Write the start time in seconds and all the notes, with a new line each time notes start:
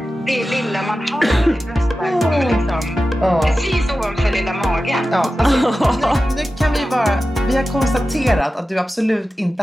Already playing: D#3 G3 A#3 G4
1.30 A#1 D3 F3 A#3 D4 F4, kick
1.60 closed hi-hat
1.76 A#1 A#3 D4 F4, kick
1.91 cross-stick
2.21 F2 A#3 D4 F4, closed hi-hat
2.51 A#1 A#3 D4 F4
2.82 closed hi-hat
2.97 C2 A#3 D4 F4
3.12 cross-stick
3.42 A#1 A#3 D4 F4, kick, closed hi-hat
3.57 cross-stick
3.72 F1 C3 F3 A3 C4 F4, kick
4.03 closed hi-hat
4.17 G1 A3 C4 F4, kick
4.33 cross-stick
4.63 F1 A3 C4 F4, cross-stick, closed hi-hat
4.93 A3 C4 F4
5.24 closed hi-hat
5.39 A3 C4 F4, kick
5.54 cross-stick
5.84 A1 A3 C4 F4, kick, closed hi-hat
6.15 F#1 C#3 F#3 A#3 C#4 F#4, kick, shaker
6.30 shaker
6.45 closed hi-hat, shaker
6.60 F#1 A#3 C#4 F#4, kick, shaker
6.75 cross-stick, shaker
6.91 shaker
7.06 C#2 A#3 C#4 F#4, closed hi-hat, shaker
7.21 shaker
7.36 F#1 A#3 C#4 F#4, shaker
7.51 shaker
7.66 closed hi-hat, shaker
7.81 G#1 A#3 C#4 F#4, shaker
7.96 cross-stick, shaker
8.12 shaker
8.27 F#1 A#3 C#4 F#4, kick, closed hi-hat, shaker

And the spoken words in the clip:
det lilla man har i bröstvärk kommer liksom Ja. precis ovanför lilla magen. Ja, alltså, nu, nu kan vi ju bara, vi har konstaterat att du absolut inte